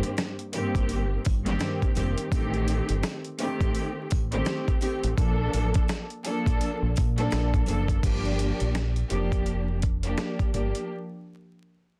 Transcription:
0.00 0.31 G2 loud
0.00 0.31 D#3 medium
0.00 0.31 A#3 medium
0.00 0.31 C4 loud
0.00 0.31 G4 loud
0.00 closed hi-hat medium
0.17 cross-stick loud
0.17 snare loud
0.17 closed hi-hat loud
0.17 sleigh bells soft
0.39 closed hi-hat soft
0.53 1.20 G2 loud
0.53 1.20 D#3 medium
0.53 1.20 A#3 medium
0.53 1.20 C4 medium
0.53 1.21 G4 loud
0.53 closed hi-hat medium
0.53 sleigh bells medium
0.75 1.16 G1 medium
0.75 kick medium
0.75 closed hi-hat medium
0.89 closed hi-hat medium
0.89 sleigh bells medium
1.25 1.55 G1 loud
1.25 kick loud
1.25 closed hi-hat medium
1.25 sleigh bells medium
1.45 1.92 G2 loud
1.45 1.92 D#3 loud
1.45 1.92 A#3 medium
1.45 1.93 C4 loud
1.45 1.93 G4 loud
1.45 snare soft
1.45 closed hi-hat medium
1.59 cross-stick medium
1.59 snare loud
1.59 closed hi-hat medium
1.59 sleigh bells soft
1.82 kick medium
1.82 closed hi-hat soft
1.95 2.14 F1 loud
1.95 2.29 G2 medium
1.95 2.29 D#3 medium
1.95 2.30 A#3 medium
1.95 2.30 C4 medium
1.95 2.30 G4 medium
1.95 closed hi-hat medium
1.95 sleigh bells medium
2.18 closed hi-hat medium
2.31 2.79 A1 loud
2.31 3.16 D#3 loud
2.31 3.16 A3 medium
2.31 3.16 C4 medium
2.31 3.16 G4 loud
2.31 kick loud
2.31 closed hi-hat loud
2.31 sleigh bells soft
2.54 closed hi-hat soft
2.68 closed hi-hat medium
2.68 sleigh bells medium
2.89 3.01 G1 loud
2.89 closed hi-hat medium
3.03 cross-stick loud
3.03 snare loud
3.03 closed hi-hat loud
3.03 sleigh bells medium
3.24 closed hi-hat soft
3.39 4.06 D#3 loud
3.39 4.06 A3 medium
3.39 4.06 C4 medium
3.39 4.06 G4 loud
3.39 closed hi-hat medium
3.39 sleigh bells medium
3.61 3.72 A1 medium
3.61 kick loud
3.61 closed hi-hat medium
3.75 closed hi-hat medium
3.75 sleigh bells medium
4.10 4.41 A1 medium
4.10 kick loud
4.10 closed hi-hat medium
4.10 sleigh bells medium
4.32 4.79 D#3 loud
4.32 4.79 A3 medium
4.32 4.79 C4 loud
4.32 4.79 G4 loud
4.32 closed hi-hat medium
4.45 cross-stick medium
4.45 snare loud
4.45 closed hi-hat medium
4.45 sleigh bells soft
4.68 kick medium
4.68 closed hi-hat soft
4.81 5.15 D#3 medium
4.81 5.15 A3 medium
4.81 5.15 C4 medium
4.81 5.15 G4 medium
4.81 closed hi-hat medium
4.81 sleigh bells medium
5.03 5.15 A1 loud
5.03 closed hi-hat medium
5.17 5.47 A#1 loud
5.17 6.01 F3 loud
5.17 6.02 A#3 medium
5.17 6.02 D4 medium
5.17 6.02 A4 loud
5.17 kick loud
5.17 closed hi-hat medium
5.17 sleigh bells soft
5.53 5.71 A1 loud
5.53 closed hi-hat medium
5.53 sleigh bells medium
5.74 kick loud
5.74 closed hi-hat medium
5.88 cross-stick loud
5.88 snare loud
5.88 closed hi-hat medium
5.88 sleigh bells soft
6.10 closed hi-hat soft
6.25 6.92 F3 loud
6.25 6.92 A#3 medium
6.25 6.92 D4 medium
6.25 6.92 A4 loud
6.25 closed hi-hat medium
6.25 sleigh bells medium
6.46 6.58 A#1 medium
6.46 kick medium
6.46 closed hi-hat medium
6.61 closed hi-hat medium
6.61 sleigh bells medium
6.82 6.94 A#1 medium
6.96 7.27 A#2 loud
6.96 kick loud
6.96 closed hi-hat medium
6.96 sleigh bells medium
7.18 7.64 F3 loud
7.18 7.65 A#3 medium
7.18 7.65 D4 loud
7.18 7.65 A4 loud
7.18 snare soft
7.18 closed hi-hat medium
7.30 7.62 A#1 medium
7.30 cross-stick medium
7.30 snare loud
7.30 closed hi-hat medium
7.30 sleigh bells soft
7.54 kick medium
7.54 closed hi-hat soft
7.66 7.97 F#1 loud
7.66 8.01 F3 medium
7.66 8.01 A#3 medium
7.66 8.01 D4 medium
7.66 8.01 A4 medium
7.66 closed hi-hat medium
7.66 sleigh bells medium
7.88 kick loud
7.88 closed hi-hat medium
8.03 8.50 G1 medium
8.03 8.88 F3 medium
8.03 8.88 A#3 medium
8.03 8.88 D4 medium
8.03 8.88 G4 loud
8.03 kick loud
8.03 closed hi-hat medium
8.03 crash medium
8.25 closed hi-hat soft
8.39 closed hi-hat medium
8.60 9.02 A#1 medium
8.60 closed hi-hat medium
8.75 cross-stick loud
8.75 snare loud
8.75 closed hi-hat medium
8.96 closed hi-hat soft
9.10 10.14 F1 medium
9.10 9.77 F3 loud
9.10 9.77 A#3 medium
9.10 9.77 D4 medium
9.10 9.77 G4 loud
9.10 closed hi-hat medium
9.32 kick medium
9.32 closed hi-hat medium
9.46 closed hi-hat medium
9.82 kick medium
9.82 closed hi-hat medium
10.03 10.50 F3 medium
10.03 10.50 A#3 medium
10.03 10.50 D4 medium
10.03 10.50 G4 loud
10.03 closed hi-hat medium
10.18 cross-stick medium
10.18 snare loud
10.18 closed hi-hat medium
10.39 kick medium
10.39 closed hi-hat soft
10.53 10.71 G1 medium
10.53 10.87 F3 medium
10.53 10.87 A#3 medium
10.53 10.87 D4 medium
10.53 10.87 G4 medium
10.53 closed hi-hat medium
10.75 closed hi-hat medium

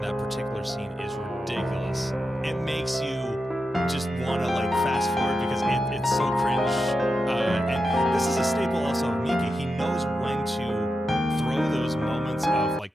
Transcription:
0.00 1.52 C2 medium
0.00 1.61 G#3 soft
0.00 0.27 C4 soft
0.00 2.67 C6 medium
0.08 0.57 G#4 soft
0.38 0.87 C5 soft
0.69 1.17 F5 soft
0.99 1.46 G#4 medium
1.29 1.58 F4 soft
1.56 3.74 C2 medium
1.85 2.30 G3 soft
2.13 2.58 C4 medium
2.41 2.85 G4 soft
2.67 3.13 C5 medium
2.94 3.41 E5 medium
3.24 3.68 G4 soft
3.50 3.77 E4 medium
3.75 4.24 F2 medium
3.75 4.50 F5 medium
4.27 4.71 G#3 medium
4.27 4.72 C4 soft
4.27 4.72 F4 medium
4.48 4.74 G5 medium
4.72 5.17 G#3 soft
4.72 5.17 C4 soft
4.72 5.17 F4 medium
4.72 4.97 A#5 medium
4.94 5.19 G#5 medium
5.17 5.61 G#3 medium
5.17 5.61 C4 medium
5.17 5.64 G5 medium
5.21 5.62 F4 medium
5.62 6.09 C2 medium
5.62 6.05 G#5 medium
6.04 6.21 A#5 medium
6.11 6.53 G#3 soft
6.11 6.53 C4 soft
6.11 6.53 F4 medium
6.20 6.33 C6 medium
6.32 6.43 A#5 medium
6.42 6.52 G#5 medium
6.52 6.60 G5 medium
6.57 6.98 G#3 soft
6.57 6.98 C4 medium
6.57 6.99 F4 medium
6.57 6.68 D#5 medium
6.67 6.78 F5 medium
6.77 6.89 D#5 medium
6.88 7.01 C#5 medium
7.00 7.44 G#3 soft
7.00 7.44 C4 soft
7.00 7.44 F4 soft
7.00 7.42 C5 medium
7.40 7.56 C#5 medium
7.47 7.92 F2 medium
7.54 7.67 E5 medium
7.68 7.77 F5 medium
7.76 7.85 G#5 medium
7.85 7.93 G5 medium
7.90 8.34 A#3 soft
7.90 8.35 C4 medium
7.90 8.35 G4 medium
7.90 7.99 G#5 medium
7.97 8.07 A#5 medium
8.06 8.16 G#5 medium
8.15 8.26 G5 medium
8.26 8.37 F5 medium
8.37 8.81 A#3 soft
8.37 8.81 C4 soft
8.37 8.81 G4 soft
8.37 9.30 E5 medium
8.85 9.28 A#3 soft
8.85 9.28 C4 soft
8.85 9.28 G4 medium
9.29 9.77 F2 medium
9.29 11.10 F5 medium
9.79 10.20 G#3 soft
9.79 10.20 C4 medium
9.79 10.20 G#4 medium
10.25 10.64 G#3 medium
10.25 10.64 C4 soft
10.25 10.64 G#4 medium
10.68 11.08 G#3 soft
10.68 11.08 C4 soft
10.68 11.08 G#4 soft
11.08 11.53 D#2 medium
11.08 12.45 G5 medium
11.56 11.97 G3 soft
11.56 11.97 C4 soft
11.56 11.97 D#4 medium
12.02 12.43 G3 soft
12.02 12.43 C4 soft
12.02 12.43 D#4 soft
12.43 12.79 G3 soft
12.43 12.79 C4 medium
12.43 12.79 D#4 medium
12.43 12.79 G#5 loud

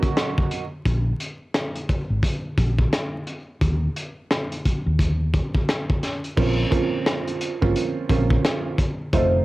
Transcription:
0.00 0.63 F#3 medium
0.00 0.63 A#3 medium
0.00 0.63 C#4 medium
0.00 0.63 D#4 medium
0.00 0.63 F#4 loud
0.00 kick medium
0.00 closed hi-hat medium
0.17 cross-stick medium
0.17 snare loud
0.17 closed hi-hat loud
0.38 kick medium
0.51 closed hi-hat medium
0.85 1.12 A#1 loud
0.85 kick loud
0.85 closed hi-hat medium
1.20 closed hi-hat medium
1.54 cross-stick medium
1.54 snare loud
1.54 closed hi-hat medium
1.76 closed hi-hat medium
1.89 kick medium
1.89 closed hi-hat medium
2.10 2.20 G#1 medium
2.23 kick medium
2.23 closed hi-hat loud
2.58 2.84 A#1 medium
2.58 kick loud
2.58 closed hi-hat medium
2.79 kick medium
2.93 cross-stick medium
2.93 snare loud
2.93 closed hi-hat loud
3.27 closed hi-hat medium
3.61 3.88 D#2 loud
3.61 kick loud
3.61 closed hi-hat medium
3.96 closed hi-hat medium
4.30 cross-stick medium
4.30 snare loud
4.30 closed hi-hat medium
4.52 closed hi-hat medium
4.65 kick medium
4.65 closed hi-hat medium
4.86 5.39 D#2 medium
4.99 kick medium
4.99 closed hi-hat medium
5.34 kick loud
5.34 closed hi-hat medium
5.54 kick medium
5.69 cross-stick medium
5.69 snare loud
5.69 closed hi-hat loud
5.90 kick medium
6.03 snare soft
6.03 closed hi-hat medium
6.24 closed hi-hat soft
6.36 6.64 A#1 loud
6.36 6.69 F3 medium
6.36 6.69 A#3 medium
6.36 6.69 C4 medium
6.36 6.69 C#4 medium
6.36 6.69 F4 medium
6.36 kick loud
6.36 crash loud
6.70 7.53 F3 loud
6.70 7.53 A#3 medium
6.70 7.53 C4 medium
6.70 7.53 C#4 medium
6.70 7.53 F4 loud
6.70 kick loud
6.70 closed hi-hat medium
7.06 cross-stick medium
7.06 snare loud
7.06 closed hi-hat medium
7.28 closed hi-hat medium
7.41 closed hi-hat medium
7.61 7.72 G#1 loud
7.61 8.06 F3 medium
7.61 8.06 A#3 medium
7.61 8.06 C4 medium
7.61 8.06 C#4 medium
7.61 8.07 F4 loud
7.61 kick medium
7.76 closed hi-hat medium
8.09 8.36 A#1 loud
8.09 8.74 F3 loud
8.09 8.74 A#3 medium
8.09 8.74 C4 medium
8.09 8.75 C#4 medium
8.09 8.75 F4 loud
8.09 kick loud
8.09 closed hi-hat medium
8.30 kick medium
8.45 cross-stick medium
8.45 snare loud
8.45 closed hi-hat loud
8.78 kick medium
8.78 closed hi-hat medium
9.13 9.40 F1 loud
9.13 9.45 F3 medium
9.13 9.45 A3 medium
9.13 9.45 C4 medium
9.13 9.45 D#4 medium
9.13 9.45 F4 loud
9.13 9.45 C5 loud
9.13 kick loud
9.13 closed hi-hat medium

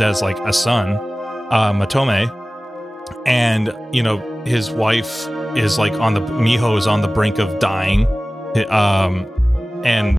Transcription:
0.00 3.46 F4 medium
0.00 2.14 C5 medium
0.00 3.29 D#5 medium
0.00 2.14 G5 medium
0.00 7.93 G#5 medium
2.14 9.06 D#4 medium
2.32 9.79 A#4 medium
2.92 7.92 C#5 medium
3.10 9.17 F5 medium
7.92 8.09 F1 loud
7.92 10.17 F4 medium
8.10 10.17 C5 medium
8.37 10.17 D#5 medium
8.83 10.17 G#5 medium
8.96 10.17 G5 medium
9.37 9.53 A#1 medium
10.09 10.17 C2 medium

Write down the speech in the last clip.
as like a son, uh Matome. And you know, his wife is like on the Miho is on the brink of dying. Um and